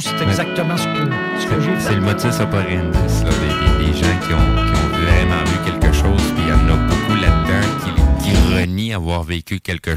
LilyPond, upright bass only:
\new Staff \with { instrumentName = "Upright bass" } { \clef bass \time 4/4 \key a \major \tempo 4 = 167 r1 | r1 | a,,4. r8 e,4. r8 | a,,4. r8 e,4. r8 |
d,4. r8 a,,4. r8 | e,4. r8 cis,8 r8 b,,8 r8 | }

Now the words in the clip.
C'est exactement ce que, ce que j'ai fait. c'est le motus operandi là, des, des, des gens qui ont, qui ont vraiment vu quelque chose, puis il y en a beaucoup là-dedans qui, qui renient avoir vécu quelque